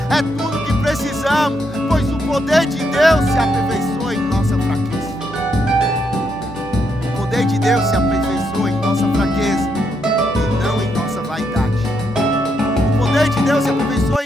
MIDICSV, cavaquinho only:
0, 0, Header, 1, 3, 480
1, 0, Start_track
1, 0, Key_signature, 2, "major"
1, 0, Tempo, 603015
1, 81, Time_signature, 4, 2, 24, 8
1, 11270, End_track
2, 0, Start_track
2, 0, Title_t, "Cavaquinho"
2, 0, Program_c, 0, 24
2, 86, Note_on_c, 0, 64, 64
2, 91, Note_on_c, 0, 69, 60
2, 97, Note_on_c, 0, 73, 75
2, 101, Note_on_c, 0, 76, 68
2, 194, Note_off_c, 0, 64, 0
2, 196, Note_off_c, 0, 69, 0
2, 200, Note_off_c, 0, 73, 0
2, 202, Note_off_c, 0, 76, 0
2, 313, Note_on_c, 0, 64, 40
2, 318, Note_on_c, 0, 69, 45
2, 324, Note_on_c, 0, 73, 51
2, 326, Note_on_c, 0, 76, 47
2, 410, Note_off_c, 0, 76, 0
2, 420, Note_off_c, 0, 73, 0
2, 420, Note_on_c, 0, 76, 61
2, 428, Note_off_c, 0, 64, 0
2, 428, Note_off_c, 0, 69, 0
2, 429, Note_on_c, 0, 73, 63
2, 437, Note_on_c, 0, 69, 46
2, 660, Note_off_c, 0, 76, 0
2, 665, Note_off_c, 0, 73, 0
2, 669, Note_off_c, 0, 69, 0
2, 692, Note_on_c, 0, 76, 53
2, 701, Note_on_c, 0, 73, 46
2, 705, Note_on_c, 0, 69, 33
2, 784, Note_off_c, 0, 69, 0
2, 790, Note_on_c, 0, 64, 44
2, 791, Note_off_c, 0, 73, 0
2, 794, Note_on_c, 0, 69, 43
2, 795, Note_off_c, 0, 76, 0
2, 800, Note_on_c, 0, 73, 46
2, 804, Note_on_c, 0, 76, 53
2, 891, Note_off_c, 0, 76, 0
2, 900, Note_off_c, 0, 73, 0
2, 901, Note_on_c, 0, 76, 50
2, 905, Note_off_c, 0, 64, 0
2, 907, Note_off_c, 0, 69, 0
2, 910, Note_on_c, 0, 73, 51
2, 918, Note_on_c, 0, 69, 43
2, 1021, Note_off_c, 0, 76, 0
2, 1025, Note_off_c, 0, 73, 0
2, 1029, Note_off_c, 0, 69, 0
2, 1041, Note_on_c, 0, 64, 55
2, 1046, Note_on_c, 0, 69, 61
2, 1051, Note_on_c, 0, 73, 65
2, 1056, Note_on_c, 0, 76, 69
2, 1151, Note_off_c, 0, 64, 0
2, 1153, Note_off_c, 0, 69, 0
2, 1156, Note_off_c, 0, 73, 0
2, 1158, Note_off_c, 0, 76, 0
2, 1171, Note_on_c, 0, 76, 43
2, 1178, Note_on_c, 0, 73, 39
2, 1185, Note_on_c, 0, 69, 34
2, 1271, Note_off_c, 0, 69, 0
2, 1272, Note_off_c, 0, 73, 0
2, 1276, Note_off_c, 0, 76, 0
2, 1385, Note_on_c, 0, 76, 63
2, 1394, Note_on_c, 0, 73, 57
2, 1397, Note_on_c, 0, 69, 58
2, 1622, Note_off_c, 0, 76, 0
2, 1627, Note_off_c, 0, 73, 0
2, 1629, Note_off_c, 0, 69, 0
2, 1652, Note_on_c, 0, 76, 44
2, 1659, Note_on_c, 0, 73, 36
2, 1664, Note_on_c, 0, 69, 37
2, 1742, Note_off_c, 0, 69, 0
2, 1745, Note_off_c, 0, 73, 0
2, 1745, Note_on_c, 0, 64, 61
2, 1749, Note_off_c, 0, 76, 0
2, 1751, Note_on_c, 0, 69, 60
2, 1755, Note_on_c, 0, 73, 68
2, 1759, Note_on_c, 0, 76, 70
2, 1848, Note_off_c, 0, 76, 0
2, 1853, Note_off_c, 0, 73, 0
2, 1857, Note_on_c, 0, 76, 44
2, 1860, Note_off_c, 0, 69, 0
2, 1862, Note_off_c, 0, 64, 0
2, 1863, Note_on_c, 0, 73, 43
2, 1869, Note_on_c, 0, 69, 32
2, 1978, Note_off_c, 0, 76, 0
2, 1981, Note_off_c, 0, 73, 0
2, 1984, Note_off_c, 0, 69, 0
2, 1996, Note_on_c, 0, 66, 56
2, 2000, Note_on_c, 0, 69, 71
2, 2008, Note_on_c, 0, 73, 70
2, 2011, Note_on_c, 0, 74, 69
2, 2108, Note_off_c, 0, 66, 0
2, 2110, Note_off_c, 0, 69, 0
2, 2114, Note_off_c, 0, 73, 0
2, 2115, Note_off_c, 0, 74, 0
2, 2220, Note_on_c, 0, 66, 40
2, 2225, Note_on_c, 0, 69, 45
2, 2231, Note_on_c, 0, 73, 46
2, 2236, Note_on_c, 0, 74, 43
2, 2327, Note_off_c, 0, 74, 0
2, 2335, Note_off_c, 0, 73, 0
2, 2337, Note_on_c, 0, 74, 72
2, 2340, Note_off_c, 0, 66, 0
2, 2342, Note_off_c, 0, 69, 0
2, 2345, Note_on_c, 0, 73, 57
2, 2351, Note_on_c, 0, 69, 51
2, 2578, Note_off_c, 0, 74, 0
2, 2582, Note_off_c, 0, 73, 0
2, 2585, Note_off_c, 0, 69, 0
2, 2597, Note_on_c, 0, 74, 47
2, 2605, Note_on_c, 0, 73, 48
2, 2612, Note_on_c, 0, 69, 37
2, 2696, Note_off_c, 0, 69, 0
2, 2701, Note_on_c, 0, 66, 40
2, 2703, Note_off_c, 0, 73, 0
2, 2705, Note_on_c, 0, 69, 43
2, 2708, Note_off_c, 0, 74, 0
2, 2713, Note_on_c, 0, 73, 51
2, 2717, Note_on_c, 0, 74, 46
2, 2801, Note_off_c, 0, 74, 0
2, 2809, Note_off_c, 0, 73, 0
2, 2811, Note_on_c, 0, 74, 59
2, 2814, Note_off_c, 0, 69, 0
2, 2819, Note_on_c, 0, 73, 54
2, 2820, Note_off_c, 0, 66, 0
2, 2823, Note_on_c, 0, 69, 50
2, 2935, Note_off_c, 0, 74, 0
2, 2939, Note_off_c, 0, 73, 0
2, 2941, Note_off_c, 0, 69, 0
2, 2952, Note_on_c, 0, 66, 68
2, 2957, Note_on_c, 0, 69, 63
2, 2960, Note_on_c, 0, 73, 70
2, 2964, Note_on_c, 0, 74, 62
2, 3065, Note_off_c, 0, 66, 0
2, 3065, Note_off_c, 0, 74, 0
2, 3068, Note_off_c, 0, 69, 0
2, 3069, Note_off_c, 0, 73, 0
2, 3074, Note_on_c, 0, 74, 40
2, 3085, Note_on_c, 0, 73, 39
2, 3092, Note_on_c, 0, 69, 34
2, 3177, Note_off_c, 0, 69, 0
2, 3179, Note_off_c, 0, 73, 0
2, 3182, Note_off_c, 0, 74, 0
2, 3291, Note_on_c, 0, 74, 68
2, 3301, Note_on_c, 0, 73, 54
2, 3305, Note_on_c, 0, 69, 49
2, 3535, Note_off_c, 0, 74, 0
2, 3540, Note_off_c, 0, 73, 0
2, 3542, Note_off_c, 0, 69, 0
2, 3555, Note_on_c, 0, 74, 43
2, 3564, Note_on_c, 0, 73, 38
2, 3570, Note_on_c, 0, 69, 37
2, 3646, Note_off_c, 0, 69, 0
2, 3648, Note_off_c, 0, 73, 0
2, 3648, Note_on_c, 0, 66, 73
2, 3653, Note_off_c, 0, 74, 0
2, 3655, Note_on_c, 0, 69, 67
2, 3657, Note_on_c, 0, 73, 64
2, 3663, Note_on_c, 0, 74, 75
2, 3747, Note_off_c, 0, 74, 0
2, 3757, Note_on_c, 0, 74, 38
2, 3758, Note_off_c, 0, 73, 0
2, 3762, Note_off_c, 0, 69, 0
2, 3768, Note_on_c, 0, 73, 38
2, 3772, Note_on_c, 0, 69, 40
2, 3773, Note_off_c, 0, 66, 0
2, 3888, Note_off_c, 0, 74, 0
2, 3893, Note_off_c, 0, 73, 0
2, 3895, Note_off_c, 0, 69, 0
2, 3903, Note_on_c, 0, 64, 69
2, 3910, Note_on_c, 0, 67, 65
2, 3913, Note_on_c, 0, 71, 72
2, 3917, Note_on_c, 0, 74, 76
2, 4021, Note_off_c, 0, 64, 0
2, 4024, Note_off_c, 0, 67, 0
2, 4026, Note_off_c, 0, 71, 0
2, 4028, Note_off_c, 0, 74, 0
2, 4132, Note_on_c, 0, 64, 44
2, 4138, Note_on_c, 0, 67, 40
2, 4144, Note_on_c, 0, 71, 49
2, 4145, Note_on_c, 0, 74, 46
2, 4233, Note_off_c, 0, 74, 0
2, 4239, Note_off_c, 0, 71, 0
2, 4243, Note_on_c, 0, 74, 62
2, 4245, Note_off_c, 0, 67, 0
2, 4249, Note_on_c, 0, 71, 57
2, 4255, Note_off_c, 0, 64, 0
2, 4255, Note_on_c, 0, 67, 54
2, 4491, Note_off_c, 0, 74, 0
2, 4494, Note_off_c, 0, 71, 0
2, 4497, Note_off_c, 0, 67, 0
2, 4515, Note_on_c, 0, 74, 50
2, 4522, Note_on_c, 0, 71, 48
2, 4529, Note_on_c, 0, 67, 38
2, 4612, Note_off_c, 0, 67, 0
2, 4613, Note_on_c, 0, 64, 47
2, 4614, Note_off_c, 0, 71, 0
2, 4620, Note_off_c, 0, 74, 0
2, 4621, Note_on_c, 0, 67, 50
2, 4624, Note_on_c, 0, 71, 46
2, 4630, Note_on_c, 0, 74, 50
2, 4717, Note_off_c, 0, 74, 0
2, 4723, Note_off_c, 0, 71, 0
2, 4726, Note_on_c, 0, 74, 54
2, 4730, Note_off_c, 0, 67, 0
2, 4733, Note_on_c, 0, 71, 58
2, 4736, Note_off_c, 0, 64, 0
2, 4740, Note_on_c, 0, 67, 48
2, 4852, Note_off_c, 0, 74, 0
2, 4856, Note_off_c, 0, 71, 0
2, 4859, Note_off_c, 0, 67, 0
2, 4866, Note_on_c, 0, 64, 58
2, 4872, Note_on_c, 0, 67, 59
2, 4876, Note_on_c, 0, 71, 62
2, 4881, Note_on_c, 0, 74, 72
2, 4982, Note_off_c, 0, 64, 0
2, 4984, Note_off_c, 0, 74, 0
2, 4985, Note_off_c, 0, 67, 0
2, 4987, Note_off_c, 0, 71, 0
2, 4994, Note_on_c, 0, 74, 48
2, 5001, Note_on_c, 0, 71, 40
2, 5007, Note_on_c, 0, 67, 36
2, 5095, Note_off_c, 0, 67, 0
2, 5095, Note_off_c, 0, 71, 0
2, 5099, Note_off_c, 0, 74, 0
2, 5210, Note_on_c, 0, 74, 66
2, 5219, Note_on_c, 0, 71, 67
2, 5225, Note_on_c, 0, 67, 58
2, 5454, Note_off_c, 0, 74, 0
2, 5459, Note_off_c, 0, 71, 0
2, 5462, Note_off_c, 0, 67, 0
2, 5476, Note_on_c, 0, 74, 40
2, 5485, Note_on_c, 0, 71, 39
2, 5493, Note_on_c, 0, 67, 39
2, 5577, Note_off_c, 0, 67, 0
2, 5579, Note_off_c, 0, 71, 0
2, 5579, Note_on_c, 0, 64, 64
2, 5583, Note_off_c, 0, 74, 0
2, 5586, Note_on_c, 0, 67, 61
2, 5589, Note_on_c, 0, 71, 72
2, 5593, Note_on_c, 0, 74, 74
2, 5679, Note_off_c, 0, 74, 0
2, 5687, Note_off_c, 0, 71, 0
2, 5689, Note_on_c, 0, 74, 45
2, 5690, Note_off_c, 0, 67, 0
2, 5696, Note_on_c, 0, 71, 39
2, 5699, Note_off_c, 0, 64, 0
2, 5700, Note_on_c, 0, 67, 39
2, 5814, Note_off_c, 0, 74, 0
2, 5818, Note_off_c, 0, 71, 0
2, 5819, Note_off_c, 0, 67, 0
2, 5826, Note_on_c, 0, 64, 65
2, 5829, Note_on_c, 0, 69, 64
2, 5835, Note_on_c, 0, 73, 68
2, 5840, Note_on_c, 0, 79, 69
2, 5942, Note_off_c, 0, 64, 0
2, 5944, Note_off_c, 0, 69, 0
2, 5947, Note_off_c, 0, 73, 0
2, 5950, Note_off_c, 0, 79, 0
2, 6062, Note_on_c, 0, 64, 47
2, 6064, Note_on_c, 0, 69, 41
2, 6071, Note_on_c, 0, 73, 50
2, 6076, Note_on_c, 0, 79, 51
2, 6161, Note_off_c, 0, 79, 0
2, 6168, Note_off_c, 0, 73, 0
2, 6170, Note_on_c, 0, 79, 64
2, 6176, Note_off_c, 0, 69, 0
2, 6178, Note_on_c, 0, 73, 61
2, 6180, Note_off_c, 0, 64, 0
2, 6186, Note_on_c, 0, 69, 54
2, 6415, Note_off_c, 0, 79, 0
2, 6419, Note_off_c, 0, 73, 0
2, 6423, Note_off_c, 0, 69, 0
2, 6445, Note_on_c, 0, 79, 50
2, 6451, Note_on_c, 0, 73, 43
2, 6457, Note_on_c, 0, 69, 41
2, 6542, Note_off_c, 0, 69, 0
2, 6545, Note_off_c, 0, 73, 0
2, 6547, Note_on_c, 0, 64, 47
2, 6550, Note_off_c, 0, 79, 0
2, 6552, Note_on_c, 0, 69, 43
2, 6555, Note_on_c, 0, 73, 45
2, 6560, Note_on_c, 0, 79, 50
2, 6640, Note_off_c, 0, 79, 0
2, 6648, Note_off_c, 0, 73, 0
2, 6650, Note_on_c, 0, 79, 59
2, 6657, Note_off_c, 0, 69, 0
2, 6657, Note_on_c, 0, 73, 60
2, 6663, Note_off_c, 0, 64, 0
2, 6667, Note_on_c, 0, 69, 45
2, 6775, Note_off_c, 0, 79, 0
2, 6779, Note_off_c, 0, 73, 0
2, 6783, Note_off_c, 0, 69, 0
2, 6792, Note_on_c, 0, 64, 64
2, 6798, Note_on_c, 0, 69, 64
2, 6802, Note_on_c, 0, 73, 64
2, 6806, Note_on_c, 0, 79, 61
2, 6906, Note_off_c, 0, 64, 0
2, 6909, Note_off_c, 0, 69, 0
2, 6911, Note_off_c, 0, 73, 0
2, 6913, Note_off_c, 0, 79, 0
2, 6928, Note_on_c, 0, 79, 42
2, 6935, Note_on_c, 0, 73, 39
2, 6939, Note_on_c, 0, 69, 37
2, 7023, Note_off_c, 0, 69, 0
2, 7025, Note_off_c, 0, 73, 0
2, 7026, Note_off_c, 0, 79, 0
2, 7140, Note_on_c, 0, 79, 64
2, 7148, Note_on_c, 0, 73, 58
2, 7156, Note_on_c, 0, 69, 58
2, 7380, Note_off_c, 0, 79, 0
2, 7384, Note_off_c, 0, 73, 0
2, 7388, Note_off_c, 0, 69, 0
2, 7412, Note_on_c, 0, 79, 53
2, 7421, Note_on_c, 0, 73, 42
2, 7426, Note_on_c, 0, 69, 39
2, 7506, Note_off_c, 0, 69, 0
2, 7509, Note_off_c, 0, 73, 0
2, 7510, Note_on_c, 0, 64, 67
2, 7516, Note_off_c, 0, 79, 0
2, 7516, Note_on_c, 0, 69, 72
2, 7519, Note_on_c, 0, 73, 68
2, 7525, Note_on_c, 0, 79, 70
2, 7617, Note_off_c, 0, 79, 0
2, 7622, Note_off_c, 0, 73, 0
2, 7625, Note_off_c, 0, 64, 0
2, 7627, Note_on_c, 0, 79, 42
2, 7628, Note_off_c, 0, 69, 0
2, 7631, Note_on_c, 0, 73, 43
2, 7640, Note_on_c, 0, 69, 35
2, 7744, Note_off_c, 0, 79, 0
2, 7746, Note_off_c, 0, 73, 0
2, 7750, Note_off_c, 0, 69, 0
2, 7764, Note_on_c, 0, 66, 67
2, 7772, Note_on_c, 0, 69, 72
2, 7777, Note_on_c, 0, 71, 66
2, 7781, Note_on_c, 0, 74, 73
2, 7872, Note_off_c, 0, 66, 0
2, 7877, Note_off_c, 0, 69, 0
2, 7879, Note_off_c, 0, 71, 0
2, 7881, Note_off_c, 0, 74, 0
2, 7993, Note_on_c, 0, 66, 50
2, 7998, Note_on_c, 0, 69, 50
2, 8000, Note_on_c, 0, 71, 45
2, 8007, Note_on_c, 0, 74, 51
2, 8092, Note_off_c, 0, 74, 0
2, 8101, Note_on_c, 0, 74, 72
2, 8102, Note_off_c, 0, 71, 0
2, 8107, Note_off_c, 0, 66, 0
2, 8107, Note_off_c, 0, 69, 0
2, 8112, Note_on_c, 0, 71, 59
2, 8116, Note_on_c, 0, 69, 55
2, 8341, Note_off_c, 0, 74, 0
2, 8347, Note_off_c, 0, 71, 0
2, 8349, Note_off_c, 0, 69, 0
2, 8373, Note_on_c, 0, 74, 51
2, 8379, Note_on_c, 0, 71, 44
2, 8384, Note_on_c, 0, 69, 39
2, 8467, Note_off_c, 0, 69, 0
2, 8470, Note_off_c, 0, 71, 0
2, 8471, Note_on_c, 0, 66, 48
2, 8476, Note_on_c, 0, 69, 46
2, 8477, Note_off_c, 0, 74, 0
2, 8480, Note_on_c, 0, 71, 44
2, 8488, Note_on_c, 0, 74, 48
2, 8574, Note_off_c, 0, 74, 0
2, 8584, Note_off_c, 0, 71, 0
2, 8584, Note_on_c, 0, 74, 55
2, 8586, Note_off_c, 0, 66, 0
2, 8589, Note_off_c, 0, 69, 0
2, 8593, Note_on_c, 0, 71, 48
2, 8597, Note_on_c, 0, 69, 45
2, 8703, Note_off_c, 0, 74, 0
2, 8708, Note_off_c, 0, 71, 0
2, 8710, Note_off_c, 0, 69, 0
2, 8718, Note_on_c, 0, 66, 63
2, 8726, Note_on_c, 0, 69, 58
2, 8730, Note_on_c, 0, 71, 66
2, 8736, Note_on_c, 0, 74, 68
2, 8830, Note_off_c, 0, 66, 0
2, 8834, Note_off_c, 0, 69, 0
2, 8836, Note_off_c, 0, 71, 0
2, 8837, Note_off_c, 0, 74, 0
2, 8846, Note_on_c, 0, 74, 45
2, 8857, Note_on_c, 0, 71, 42
2, 8863, Note_on_c, 0, 69, 35
2, 8948, Note_off_c, 0, 69, 0
2, 8950, Note_off_c, 0, 71, 0
2, 8951, Note_off_c, 0, 74, 0
2, 9057, Note_on_c, 0, 74, 69
2, 9064, Note_on_c, 0, 71, 68
2, 9071, Note_on_c, 0, 69, 56
2, 9300, Note_off_c, 0, 74, 0
2, 9303, Note_off_c, 0, 71, 0
2, 9307, Note_off_c, 0, 69, 0
2, 9324, Note_on_c, 0, 74, 42
2, 9331, Note_on_c, 0, 71, 40
2, 9338, Note_on_c, 0, 69, 36
2, 9421, Note_off_c, 0, 69, 0
2, 9425, Note_on_c, 0, 66, 66
2, 9426, Note_off_c, 0, 71, 0
2, 9430, Note_off_c, 0, 74, 0
2, 9431, Note_on_c, 0, 69, 66
2, 9436, Note_on_c, 0, 71, 72
2, 9440, Note_on_c, 0, 74, 76
2, 9524, Note_off_c, 0, 74, 0
2, 9531, Note_off_c, 0, 71, 0
2, 9534, Note_on_c, 0, 74, 42
2, 9538, Note_off_c, 0, 69, 0
2, 9541, Note_on_c, 0, 71, 39
2, 9544, Note_off_c, 0, 66, 0
2, 9547, Note_on_c, 0, 69, 34
2, 9658, Note_off_c, 0, 74, 0
2, 9662, Note_off_c, 0, 71, 0
2, 9665, Note_off_c, 0, 69, 0
2, 9672, Note_on_c, 0, 66, 41
2, 9678, Note_on_c, 0, 69, 57
2, 9684, Note_on_c, 0, 73, 53
2, 9688, Note_on_c, 0, 74, 52
2, 9788, Note_off_c, 0, 66, 0
2, 9791, Note_off_c, 0, 69, 0
2, 9792, Note_off_c, 0, 74, 0
2, 9794, Note_off_c, 0, 73, 0
2, 9801, Note_on_c, 0, 74, 71
2, 9809, Note_on_c, 0, 73, 59
2, 9817, Note_on_c, 0, 69, 60
2, 9902, Note_off_c, 0, 69, 0
2, 9902, Note_off_c, 0, 73, 0
2, 9906, Note_off_c, 0, 74, 0
2, 10014, Note_on_c, 0, 74, 77
2, 10024, Note_on_c, 0, 73, 64
2, 10031, Note_on_c, 0, 69, 56
2, 10139, Note_off_c, 0, 74, 0
2, 10144, Note_off_c, 0, 73, 0
2, 10147, Note_off_c, 0, 69, 0
2, 10153, Note_on_c, 0, 66, 49
2, 10158, Note_on_c, 0, 69, 47
2, 10163, Note_on_c, 0, 73, 49
2, 10167, Note_on_c, 0, 74, 46
2, 10268, Note_off_c, 0, 66, 0
2, 10271, Note_off_c, 0, 69, 0
2, 10273, Note_off_c, 0, 73, 0
2, 10275, Note_off_c, 0, 74, 0
2, 10284, Note_on_c, 0, 74, 62
2, 10292, Note_on_c, 0, 73, 63
2, 10300, Note_on_c, 0, 69, 52
2, 10486, Note_off_c, 0, 74, 0
2, 10491, Note_off_c, 0, 73, 0
2, 10496, Note_on_c, 0, 74, 57
2, 10501, Note_on_c, 0, 73, 55
2, 10502, Note_off_c, 0, 69, 0
2, 10511, Note_on_c, 0, 69, 50
2, 10620, Note_off_c, 0, 74, 0
2, 10622, Note_off_c, 0, 73, 0
2, 10628, Note_off_c, 0, 69, 0
2, 10636, Note_on_c, 0, 66, 48
2, 10643, Note_on_c, 0, 69, 47
2, 10647, Note_on_c, 0, 73, 48
2, 10652, Note_on_c, 0, 74, 49
2, 10749, Note_off_c, 0, 74, 0
2, 10750, Note_off_c, 0, 66, 0
2, 10753, Note_off_c, 0, 69, 0
2, 10756, Note_off_c, 0, 73, 0
2, 10758, Note_on_c, 0, 74, 59
2, 10767, Note_on_c, 0, 73, 58
2, 10772, Note_on_c, 0, 69, 59
2, 10856, Note_off_c, 0, 69, 0
2, 10860, Note_off_c, 0, 73, 0
2, 10861, Note_off_c, 0, 74, 0
2, 10974, Note_on_c, 0, 74, 70
2, 10983, Note_on_c, 0, 73, 61
2, 10990, Note_on_c, 0, 69, 57
2, 11219, Note_off_c, 0, 74, 0
2, 11224, Note_off_c, 0, 73, 0
2, 11227, Note_off_c, 0, 69, 0
2, 11244, Note_on_c, 0, 74, 66
2, 11270, Note_off_c, 0, 74, 0
2, 11270, End_track
3, 0, Start_track
3, 0, Title_t, "Muted cavaquinho strokes"
3, 216, Note_on_c, 9, 29, 37
3, 295, Note_off_c, 9, 29, 0
3, 1276, Note_on_c, 9, 29, 32
3, 1355, Note_off_c, 9, 29, 0
3, 2122, Note_on_c, 9, 29, 34
3, 2202, Note_off_c, 9, 29, 0
3, 3183, Note_on_c, 9, 29, 27
3, 3263, Note_off_c, 9, 29, 0
3, 4031, Note_on_c, 9, 29, 35
3, 4110, Note_off_c, 9, 29, 0
3, 5100, Note_on_c, 9, 29, 32
3, 5180, Note_off_c, 9, 29, 0
3, 5957, Note_on_c, 9, 29, 33
3, 6036, Note_off_c, 9, 29, 0
3, 7029, Note_on_c, 9, 29, 35
3, 7109, Note_off_c, 9, 29, 0
3, 7888, Note_on_c, 9, 29, 32
3, 7968, Note_off_c, 9, 29, 0
3, 8956, Note_on_c, 9, 29, 35
3, 9035, Note_off_c, 9, 29, 0
3, 9907, Note_on_c, 9, 29, 36
3, 9987, Note_off_c, 9, 29, 0
3, 10863, Note_on_c, 9, 29, 30
3, 10942, Note_off_c, 9, 29, 0
3, 11270, End_track
0, 0, End_of_file